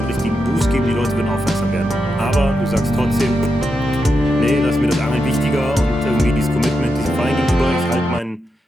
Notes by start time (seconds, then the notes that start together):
Already playing: C2 C3 E3 G3 C4 G4
0.18 F1 A#3, closed hi-hat
0.60 G1 A#2 D3 G3, kick, closed hi-hat
1.04 G3 A3, closed hi-hat
1.43 A3
1.47 G3, snare, closed hi-hat
1.90 F3 G3, closed hi-hat
2.32 G3, kick, closed hi-hat
2.76 G1 A#3, closed hi-hat
3.20 G3, snare, closed hi-hat
3.61 C2 C4, closed hi-hat
4.03 D2 D3 A3 D4 F4, kick, closed hi-hat
4.48 D3, closed hi-hat
4.91 D3 A3, snare, closed hi-hat
5.34 D3, closed hi-hat
5.77 D3 A3, kick, closed hi-hat
6.20 D2, kick, closed hi-hat
6.63 D3, snare, closed hi-hat
7.05 E2 C4, closed hi-hat
7.48 F2 C3 F3 G3 F4, kick, closed hi-hat
7.91 F3, closed hi-hat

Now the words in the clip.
einen richtigen Boost geben, die Leute würden aufmerksam werden. Aber du sagst trotzdem, nee, da ist mir das Angeln wichtiger und irgendwie dieses Commitment diesem Verein gegenüber. Ich halte meinen